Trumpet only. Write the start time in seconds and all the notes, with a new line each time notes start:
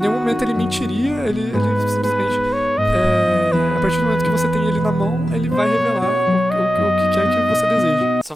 Already playing: F#4
1.54 B4
2.04 B4
2.53 C#5
2.78 D#5
3.52 B4
5.51 C#5
6.01 C#5
6.50 D#5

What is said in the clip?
nenhum momento ele mentiria, ele, ele simplesmente é, a partir do momento que você tem ele na mão, ele vai revelar o, que- o, o que quer que você deseje. Só